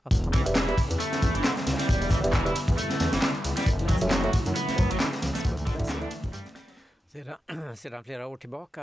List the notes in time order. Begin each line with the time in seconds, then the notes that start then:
0.11 E1 D3 G3 B3 E4, kick, closed hi-hat
0.24 closed hi-hat
0.33 D2 E3, kick, closed hi-hat, ride
0.46 E1 G4 B4 D5 E5, closed hi-hat
0.55 E3, snare, clap, closed hi-hat
0.68 E4 G4 B4 D5 E5, closed hi-hat
0.78 kick, closed hi-hat, ride
0.90 E2, closed hi-hat
1.00 A3, closed hi-hat
1.12 snare, closed hi-hat
1.22 E2, kick, closed hi-hat, ride
1.35 G1 E3, closed hi-hat
1.44 D3, snare, clap, closed hi-hat
1.57 snare, closed hi-hat
1.67 C#2, snare, closed hi-hat, ride
1.79 G3, snare, closed hi-hat
1.89 E1, kick, closed hi-hat
2.01 closed hi-hat
2.10 D2 E3, kick, closed hi-hat, ride
2.24 E1 G4 B4 D5 E5, closed hi-hat
2.33 E3, kick, clap, closed hi-hat
2.46 E4 G4 B4 D5 E5, closed hi-hat
2.55 closed hi-hat, ride
2.68 E2, kick, closed hi-hat
2.78 A3, closed hi-hat
2.90 snare, closed hi-hat
3.00 E2, snare, closed hi-hat, ride
3.13 G1 E3, snare, closed hi-hat
3.22 D3, snare, clap, closed hi-hat
3.35 closed hi-hat
3.44 C#2, closed hi-hat, ride
3.57 G3, snare, closed hi-hat
3.66 F#1 C#3 F#3 A3, kick, closed hi-hat
3.79 closed hi-hat
3.88 E2 F#3, kick, closed hi-hat, ride
4.01 F#1 F#4 A4 C#5 E5, closed hi-hat, low conga
4.11 F#3, snare, clap, closed hi-hat, high conga
4.24 F#4 A4 C#5 E5, closed hi-hat
4.33 kick, closed hi-hat, ride
4.46 F#2, closed hi-hat
4.55 B3, closed hi-hat
4.68 snare, closed hi-hat, high conga
4.78 F#2, kick, closed hi-hat, ride
4.90 A1 F#3, closed hi-hat
5.00 E3, snare, clap, closed hi-hat
5.13 snare, closed hi-hat
5.22 C#2, snare, closed hi-hat, ride, low conga
5.35 A3, snare, closed hi-hat, high conga, low conga
5.44 D2 D3 E3 A3, kick, closed hi-hat
5.57 closed hi-hat
5.66 A1 D3, kick, closed hi-hat, ride
5.79 D2 E4 A4 D5 E5, kick, closed hi-hat, low conga
5.89 D3, snare, clap, closed hi-hat, high conga
6.01 D4 E4 A4 D5 E5, closed hi-hat
6.11 closed hi-hat, ride
6.24 D1, kick, closed hi-hat
6.33 G2 G3, closed hi-hat
6.45 snare, closed hi-hat, high conga
6.56 G3, snare, closed hi-hat, ride
6.68 F#3, snare, closed hi-hat
6.77 G3, snare, clap, closed hi-hat
6.91 closed hi-hat
7.00 closed hi-hat, ride
7.12 G3, snare, closed hi-hat, high conga